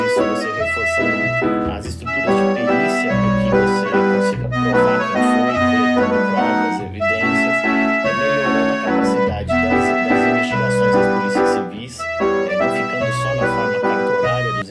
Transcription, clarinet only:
2.05 C#4
2.26 G3
2.55 B3
2.68 B3
3.09 G3
3.51 G3
3.85 A3
3.92 G3
4.54 B3
4.75 F#3
5.02 A3
5.18 B3
5.50 C#4
5.59 B3
6.00 F#3 A3
6.12 G3
6.40 D#4
7.04 C#4
8.05 A3
8.87 F#3
9.02 G3
9.15 G3
9.51 B3
10.51 G3

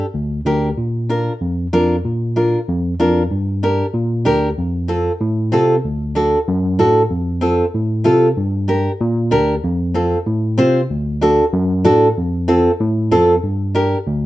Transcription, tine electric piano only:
0.14 D2
0.45 D2
0.78 A#2
1.41 F2
1.73 F2
2.04 A#2
2.68 F2
3.00 F2
3.31 G2
3.94 A#2
4.26 D2
4.58 F2
5.21 A2
5.53 C3
5.85 D2
6.48 F#2
6.79 A2
7.11 F2
7.74 A2
8.06 C3
8.37 G2
9.01 A#2
9.32 D2
9.64 F2
10.26 A2
10.58 C3
10.90 D2
11.53 F#2
11.85 A2
12.17 F2
12.80 A2
13.12 F2
13.43 G2
14.07 D2

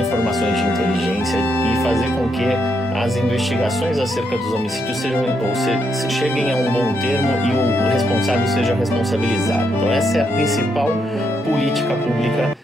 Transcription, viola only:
Already playing: B3
0.12 B3
1.21 C4
2.36 B3
2.93 B3
4.69 G3
4.98 C4
5.26 G3
5.55 C4
5.83 G3
6.11 C4
6.39 G3
6.68 C4
6.96 G3
7.24 B3
7.52 G3
7.80 B3
8.07 G3
8.35 B3
8.63 G3
8.90 B3
9.18 G3
9.45 A#3
9.72 G3
10.01 A#3
10.28 G#3
10.56 B3
10.85 A3
11.15 G3
11.45 A3
11.76 F3
12.07 A3
12.37 F3

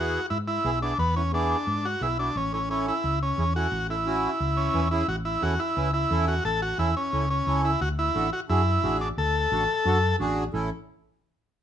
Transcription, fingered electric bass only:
Already playing: E2
0.31 G#2
0.65 B1
0.98 E2
1.67 G#2
2.01 B1
2.36 A1
3.04 C#2
3.38 E2
3.72 A1
4.40 C#2
4.74 E2
5.08 A1
5.42 E2
5.77 C#2
6.11 E2
6.45 A1
6.78 E2
7.13 C#2
7.47 C#2
7.81 D2
8.16 A1
8.50 F#2
8.84 A1
9.18 D2
9.52 A1
9.85 F#2
10.20 A1
10.54 A1

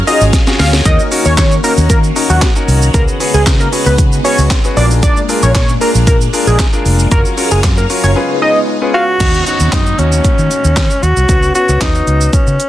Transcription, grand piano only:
0.07 C#4 F4 F#4 G#4
0.47 C#4 F4 F#4 G#4
0.85 C#4 D#4 F#4 A#4
1.11 C#4 D#4 F#4 A#4
1.63 C#4 D#4 F#4 A#4
2.16 C#4 D#4 F#4 A#4
2.56 C#4 D#4 F#4 A#4
2.94 C#4 F#4 G#4 B4
3.20 C#4 F#4 G#4 B4
3.72 C#4 F#4 G#4 B4
4.24 C#4 F#4 G#4 B4
4.64 C#4 F#4 G#4 B4
4.76 D4 F4 G#4 A#4
5.29 D4 F4 G#4 A#4
5.81 D4 F4 G#4 A#4
6.33 D4 F4 G#4 A#4
6.73 D4 F4 G#4 A#4
7.11 C#4 F4 F#4 A#4
7.37 C#4 F4 F#4 A#4
7.89 C#4 F4 F#4 A#4
8.15 C#4 F4 G#4 B4
8.42 C#4 F4 G#4 B4
8.81 C#4 F4 G#4 B4
9.20 C#4 D#4 F#4
9.46 C#4 D#4 F#4
9.98 C#4 D#4 F#4
11.29 B3 C#4 F#4
11.55 B3 C#4 F#4
11.69 B3 C#4 F#4

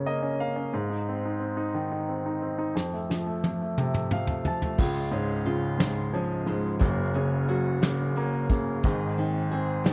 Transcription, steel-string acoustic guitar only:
4.78 G#3 F4
5.12 C#4
5.46 F4
5.80 G#3
6.14 C#4
6.47 G#3
6.80 A#3 F#4
7.14 C#4
7.48 F#4
7.81 A#3
8.16 C#4
8.50 A#3
8.83 D#3 G#4
9.17 C4
9.51 G#4
9.84 G#3

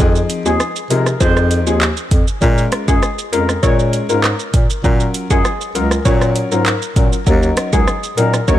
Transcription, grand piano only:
0.00 F3 C4 D#4 G#4
0.45 F3 C4 D#4 G#4
0.90 F3 C4 D#4 G#4
1.20 F3 C4 D#4 G#4
1.67 F3 C4 D#4 G#4
2.41 G#3 C#4 F4 A#4
2.88 G#3 C#4 F4 A#4
3.33 G#3 C#4 F4 A#4
3.63 G#3 C#4 F4 A#4
4.09 G#3 C#4 F4 A#4
4.84 F#3 C#4 F4 A#4
5.30 F#3 C#4 F4 A#4
5.75 F#3 C#4 F4 A#4
6.05 F#3 C#4 F4 A#4
6.52 F#3 C#4 F4 A#4
6.96 F#3 C#4 F4 A#4
7.26 F#3 C#4 D#4 A#4
7.73 F#3 C#4 D#4 A#4
8.17 F#3 C#4 D#4 A#4
8.48 F#3 C#4 D#4 A#4

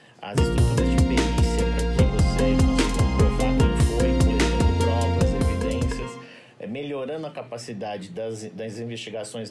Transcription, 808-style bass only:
0.38 A#1
0.58 A#2
0.78 A#1
0.98 A#1
1.38 A#1
1.99 F1
2.19 F1
2.59 F1
2.99 C2
3.19 F1
3.60 A#1
3.80 A#1
4.00 A#1
4.20 A#1
4.60 F2
5.21 F1
5.41 F2
5.61 G#1
5.71 F2
5.81 F1

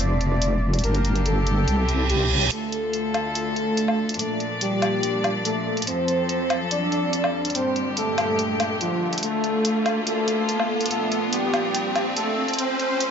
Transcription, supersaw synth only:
0.00 D5
0.84 A#4
1.26 A4
2.10 G4
2.52 A3 A4
3.35 A3 A4
4.19 A3 A4
4.61 G3 G4
5.45 A3 A4
5.87 C4 C5
6.71 D4 D5
7.55 C4 C5
7.97 A3 A4
8.81 F3 F4
9.23 A3 A4
10.07 A3 A4
10.91 A3 A4
11.33 G3 G4
12.17 A3 A4
12.58 C4 C5

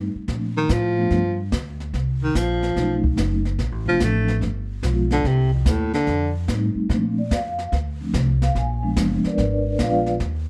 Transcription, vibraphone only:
0.29 F3 A3 C4 D4
0.98 F3 A3 B3 D4
2.77 F#3 A3 C#4 D#4
3.87 F3 A3 C4 D4
4.84 F3 G#3 B3 F4
6.49 G3 A3 C4 D#4
6.90 F3 A3 C4 D4
7.18 D5
7.33 F5
8.01 F3 A3 C4 D4
8.43 F5
8.58 G#5
8.83 F3 G#3 B3 D4
9.27 D4 A#4 B4 D5
9.79 F3 G#3 B3 D4 D5 F5
9.83 F4 B4

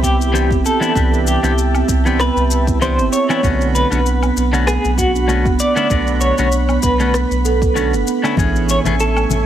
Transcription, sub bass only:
Already playing: C2
0.51 G1
0.96 C2
1.43 C2
1.88 C2
2.36 C2
2.98 G1
3.43 B1
3.91 B1
4.37 B1
4.85 B1
5.45 F#1
5.90 B1
6.38 B1
6.83 B1
7.31 B1
7.93 F#1
8.37 A1
8.85 A1
9.31 A1

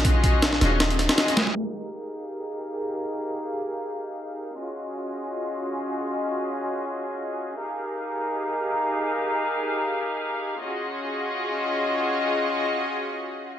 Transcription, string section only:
0.05 C#4 F4 F#4 G#4 D#5
0.61 C#4 F4 F#4 G#4 D#5
1.09 C#4 F4 F#4 G#4 D#5
1.56 D#4 G4 G#4 A#4 F5
4.58 C#4 F4 F#4 G#4 D#5
7.59 D#4 G4 G#4 A#4 F5
10.61 C#4 F4 F#4 G#4 D#5

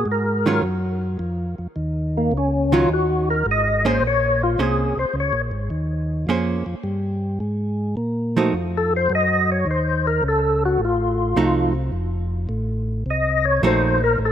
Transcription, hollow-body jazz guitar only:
0.46 D#3 F#3 C#4 F4
2.72 D#3 F#3 C#4 F4
3.85 A#3 C#4 G#4 C5
4.59 A#3 C#4 G#4 C5
6.29 A#3 C#4 G#4 C5
8.37 F3 A3 D#4 F#4
11.36 F3 A3 D#4 F#4
13.63 F3 A3 D#4 F#4

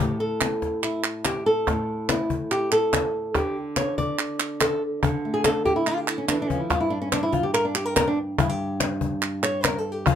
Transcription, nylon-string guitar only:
0.00 A2 G4
0.20 A4
0.84 E4
1.25 G4
1.46 A4
1.68 A2
2.10 E4
2.51 G4
2.72 A4
3.35 D3 G4
3.77 C#5
3.98 D5
4.61 A4
5.03 D3
5.25 A3
5.34 G#4
5.45 A4
5.65 G4
5.76 E4
5.87 F4
5.97 G4
6.08 E4
6.18 C#4
6.28 E3 D4
6.35 E4
6.42 D4
6.48 F3 C#4
6.59 E4
6.70 G2 F4
6.80 E4
6.90 D4
7.02 C#4
7.12 D4
7.23 E4
7.32 F4
7.43 G4
7.54 A#4
7.65 D4
7.75 G4
7.85 A#4
7.96 A#4
8.07 D4
8.39 G2 E4
8.49 G4
9.43 C#5
9.64 A#4
9.78 A4
9.92 G4
10.07 F3 F4

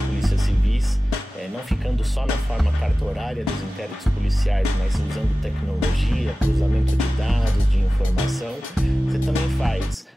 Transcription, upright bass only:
Already playing: C2
0.24 G1
1.71 G1
2.59 D2
3.47 G1
4.06 G1
4.95 D2
5.83 F1
5.99 G1
6.12 D2
6.41 C2
7.29 G1
8.18 C2
8.77 C2
9.65 G1

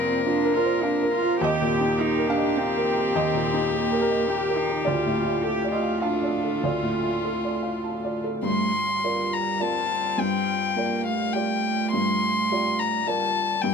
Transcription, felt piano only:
Already playing: F2 C3 D5
0.08 C4
0.26 F4
0.45 A#4
0.57 A#4
0.64 C5
0.83 F5
1.03 A#4
1.22 F4
1.41 D#2 D#5
1.62 A#2
1.81 D#4
1.99 G4
2.18 A#4
2.30 F5
2.37 D#5
2.58 G5
2.78 A#4
2.96 G4
3.15 D#2 D#5
3.34 A#2
3.54 D#4
3.74 G4
3.93 A#4
4.01 A#4
4.10 D#5
4.30 G5
4.49 A#4
4.68 G4
4.85 D2 D5
5.06 A2
5.25 F4
5.44 A4
5.64 D5
5.72 D#5
5.82 F5
6.02 F5 A5
6.23 D5
6.44 A4
6.63 D2 D5
6.83 A2
7.04 F4
7.24 A4
7.45 D5
7.63 F5
7.84 A5
8.04 D5
8.24 A4
8.42 G2
9.04 F4 A#4 D5
9.60 F4 A#4 D5
10.18 G2
10.77 F4 A#4 D5
11.35 F4 G4 D5
11.93 G2
12.52 F4 G4 D5
13.07 F4 A#4 D5
13.63 G2

